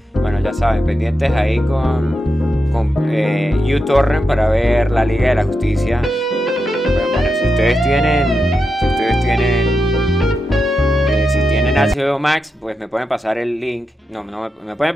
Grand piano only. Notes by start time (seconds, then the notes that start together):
0.14 F3 A#3 C4 D#4 G4
0.43 F3 A#3 C4 D#4 A#4
0.71 F3 A#3 C4 D#4 F4
1.27 F3 A#3 C4 D#4 A#4
1.55 F3 A#3 C4 D#4 A#4
1.83 F3 A#3 C#4 D#4 G#4
2.10 F3 A#3 C#4 D#4 G#4
2.40 F3 A#3 C#4 D#4 G#4
2.96 F3 A#3 C#4 D#4 G4 D#5
3.23 F3 A#3 C#4 D#4 A#4 G#5
3.51 F#3 A#3 C#4 D#4 G#4
3.79 F#3 A#3 C#4 D#4 G#4
4.07 F#3 A#3 C#4 D#4 G#4
4.63 F#3 A#3 C#4 D#4 G#4
4.91 F#3 A#3 C#4 D#4 F4
5.18 F3 A3 C4 D4 G4
5.47 F3 A3 C4 D4 F4
5.74 F3 A3 C4 D4 F4
6.30 F3 A3 C4 D4 G4
6.57 F3 A3 C4 D4 G4
6.84 F3 A#3 C4 D#4 G4
7.12 F3 A#3 C4 D#4 G4
7.40 F3 A#3 C4 D#4 F4
7.97 F3 A#3 C4 D#4 A#4
8.24 F3 A#3 C4 D#4 G4
8.81 F3 A#3 C4 D#4 G4
9.08 F3 A#3 C4 D#4 G4
9.64 F3 A#3 C4 D#4 A#4
9.93 F3 A#3 C4 D#4 A#4
10.21 F#3 A#3 C#4 D#4 G#4
10.48 F#3 A#3 C#4 D#4 G#4
10.76 F#3 A#3 C#4 D#4 G#4
11.34 F#3 A#3 C#4 D#4 G#4
11.61 F#3 A#3 C#4 D#4 G#4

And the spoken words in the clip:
Bueno, ya saben, pendientes ahí con con eh, uTorrent para ver la Liga de la Justicia. Bueno, si ustedes tienen, si ustedes tienen, eh, si tienen HBO Max, pues me pueden pasar el link, no, no, me pueden